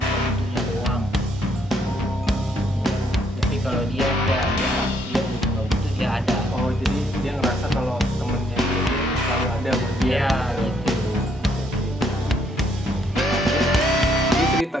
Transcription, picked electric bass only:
0.00 C1
0.57 A#1
0.86 C1
1.15 C1
1.42 A#1
1.71 A#1
2.00 C1
2.29 C2
2.59 G1
2.86 C1
3.43 C1
3.72 A1
4.00 G1
4.30 F1
4.57 C1
5.14 A#1
5.43 C1
5.72 C1
6.00 A#1
6.29 A#1
6.57 C1
6.86 C2
7.14 G1
7.43 C1
8.01 C1
8.29 G1
8.58 F#1
8.87 D#1
9.15 C1
9.72 A#1
10.02 C1
10.30 C1
10.59 A#1
10.88 A#1
11.16 C1
11.45 C2
11.73 G1
12.01 C1
12.59 C1
12.88 F1
13.16 G1
13.45 F1
13.74 C1
14.04 C1
14.31 C1

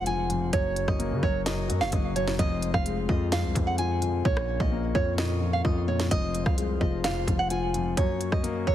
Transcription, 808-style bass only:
Already playing: F1
0.53 F#1
0.88 F#1
1.11 C#3
1.23 F#1
1.69 F#2
1.81 F#1
1.93 F#1
2.39 F1
2.74 F1
3.09 F2
3.44 C2
3.55 F2
4.25 A#1
4.60 A#1
4.95 F2
5.65 F2
6.11 F1
6.46 C2
6.81 F1
7.28 F1

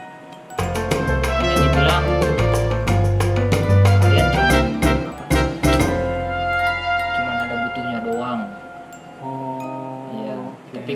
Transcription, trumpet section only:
0.93 A4 C5
1.27 C5 E5
1.41 C5 E5
1.73 D5 F5
1.89 A4 D5
2.22 A4 C5
2.38 A#4 D5
3.54 B4 D5
3.87 D5 F5
4.03 D5 F5
4.36 E5 G5
4.51 A#4 C5 E5
4.84 A#4 C5 E5
5.33 A#4 C5 E5
5.65 A#4 C5 E5
5.82 F5

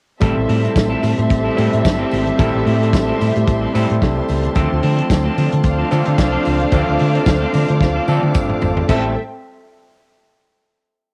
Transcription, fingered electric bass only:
0.22 A1
0.37 A1
0.49 A2
0.76 A1
1.03 A2
1.19 A2
1.31 A1
1.58 A2
1.74 A2
1.85 G1
2.13 G#1
2.39 A1
2.55 A1
2.67 A2
2.94 A1
3.21 A2
3.36 A2
3.48 A1
3.75 A2
3.91 A2
4.02 C2
4.29 C#2
4.56 D2
4.72 D2
4.83 D3
5.10 D2
5.38 D3
5.53 D3
5.65 D2
5.92 D3
6.07 D3
6.19 C2
6.47 C#2
6.73 D2
6.89 D2
7.01 D3
7.27 D2
7.55 D3
7.70 D3
7.81 D2
8.08 D3
8.24 D3
8.35 G1
8.62 G#1
8.89 A1

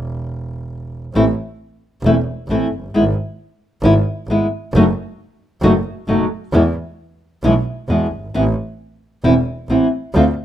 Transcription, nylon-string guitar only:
1.15 E3 A3 C4 E4
2.06 E3 A3 C4 E4
2.50 E3 A3 C4 E4
2.94 G#3 B3 E4
3.84 G#3 B3 E4
4.30 G#3 B3 E4
4.75 B2 F#3 A3 D#4 F#4
5.63 B2 F#3 A3 D#4 F#4
6.08 B2 F#3 A3 D#4 F#4
6.53 B2 E3 G#3 B3 E4
7.44 B2 E3 G#3 B3 E4
7.89 B2 E3 G#3 B3 E4
8.34 E3 B3 C4 E4
9.24 E3 B3 C4 E4
9.70 E3 B3 C4 E4
10.15 D3 A3 C4 F4

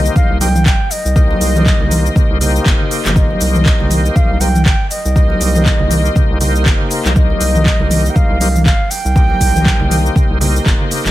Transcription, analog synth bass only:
0.30 C2
0.66 G1
1.05 C2
1.41 C2
1.80 C2
2.30 C2
2.66 G1
3.05 G1
3.41 C2
3.80 C2
4.30 C2
4.66 G1
5.05 C2
5.41 C2
5.80 C2
6.30 C2
6.66 G1
7.05 C2
7.41 C2
7.80 C2
8.30 C2
8.66 G1
9.05 C2
9.41 C2
9.81 C2
10.30 C2
10.66 G1
11.05 G1

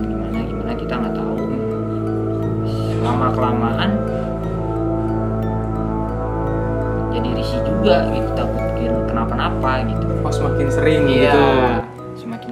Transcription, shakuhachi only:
0.22 A#4
1.40 A4
1.97 G4
2.55 A4
3.69 C5
6.01 B4
7.17 C#5
8.35 C5
8.49 C#5
10.08 C5
10.13 B4

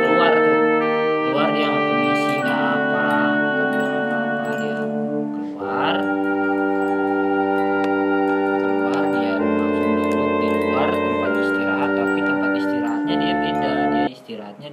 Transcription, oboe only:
Already playing: A4
0.80 G4
1.34 G4
2.42 F#4
5.61 A#4
9.39 C5
11.26 A#4
13.07 A4

